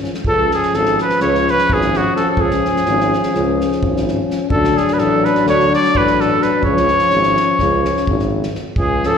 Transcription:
0.01 F3 C#4, snare
0.14 snare
0.25 C#2 F3 C#4 A4, kick
0.51 G#4, snare
0.55 G#4
0.62 snare
0.73 G#1 A4, snare
0.77 A4
0.85 snare
0.98 B4, snare
1.03 B4
1.09 snare
1.20 C#2 C#5, snare
1.26 C#5
1.34 snare
1.48 B4, snare
1.53 B4
1.58 snare
1.70 G#1 G#4, kick
1.75 G#4
1.81 snare
1.93 F#4, snare
2.00 F#4
2.16 A4, snare
2.23 A4
2.30 A4
2.37 C#2 G#4, kick
2.43 G#4
2.50 snare
2.65 snare
2.76 snare
2.85 G#1, snare
3.00 snare
3.13 snare
3.23 snare
3.34 C#2, snare
3.60 snare
3.72 snare
3.82 G#1, kick
3.96 snare
4.08 snare
4.30 snare
4.49 D2 F#3 D4 A4, kick
4.64 snare
4.77 G#4, snare
4.88 snare
4.93 B4
4.98 A1 A4, snare
5.24 B4, snare
5.35 snare
5.46 D2 C#5, snare
5.60 snare
5.72 D5, snare
5.84 snare
5.95 A1 B4, kick
6.07 snare
6.20 A4, snare
6.41 B4, snare
6.61 C#2 F3 C#4 C#5, kick
6.65 C#5
6.77 snare
6.88 snare
6.99 snare
7.10 G#1, snare
7.23 snare
7.37 snare
7.59 C#2, kick, snare
7.85 snare
7.97 snare
8.07 G#1, kick
8.19 snare
8.43 snare
8.55 snare
8.76 C#2 G#4, kick
8.81 G#4
9.03 F3 C#4 A4, snare

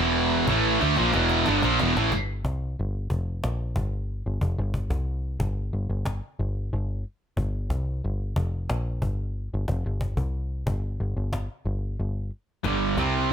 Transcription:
0.00 E1 E2 B2 E3
0.47 A1 A2 E3 A3, cajon bass
0.80 D2 D3 A3, cajon slap
0.96 A#1 A#2 F3, cajon slap
1.12 E1 E2 B2 E3, cajon slap
1.29 cajon slap
1.46 G1 G2 D3, cajon slap
1.62 A#1 A#2 F3, cajon slap
1.79 E1 E2 B2, cajon slap
1.97 A1 A2 E3, cajon slap
2.12 G1, cajon bass
2.44 C2, cajon bass
2.79 G1
3.10 F1, cajon bass
3.44 A#1, cajon slap
3.76 G1, cajon bass
4.26 G1
4.41 F1, cajon bass
4.58 G1
4.74 cajon bass
4.90 C2, cajon bass
5.40 G1, cajon bass
5.73 G1
5.89 G1
6.06 cajon bass, cajon slap
6.39 G1
6.73 G1
7.37 G1, cajon bass
7.70 C2, cajon bass
8.04 G1
8.36 F1, cajon bass
8.70 A#1, cajon slap
9.02 G1, cajon bass
9.54 G1
9.68 F1, cajon bass
9.86 G1
10.01 cajon bass
10.17 C2, cajon bass
10.66 G1, cajon bass
11.00 G1
11.16 G1
11.33 cajon bass, cajon slap
11.65 G1
11.99 G1
12.64 G1 G2 D3 G3, cajon bass
12.97 C2 C3 G3 C4, cajon bass

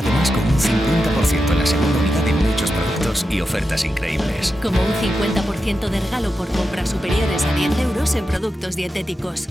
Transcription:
Already playing: E4 A4 C#5
0.04 C2 C3 G3 C4, crash
0.34 A1 A2 E3
0.50 kick
0.63 A1 A2 E3 A3, snare, crash
1.20 D2 D3 A3 D4 A4 D5, kick, crash
1.52 kick
1.82 snare, crash
2.39 A1 A2 E3 A3 E4 A4 C#5, kick, open hi-hat
2.68 A1 A2 E3 A3
2.99 A1, snare, open hi-hat
3.28 A1
3.57 A1, open hi-hat
3.86 A1
4.15 A1, open hi-hat
4.19 snare
4.44 A1
4.73 A1 A2 E3 A3, kick
4.77 open hi-hat
5.01 A1 A2 E3 A3
5.34 A1, snare, open hi-hat
5.63 A1
5.92 A1, open hi-hat
6.21 A1
6.50 A1, snare, open hi-hat
6.80 A1
7.08 D2 D3 A3 D4 F#4 A4 D5
7.12 kick, open hi-hat
7.39 D2 D3 A3 D4
7.69 D2, snare, open hi-hat
7.98 D2
8.28 D2, open hi-hat

